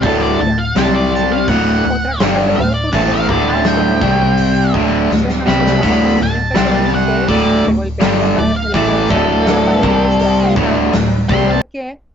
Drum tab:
HH |o---o---o---o---|o---o---o-------|o---o---o---o---|o---o---o---o---|
SD |----o-------o---|----o-------oooo|--o-o-------o---|----o-------o---|
BD |o-------o-------|o-o---o---o-----|o-------o-------|o-o---o---o---o-|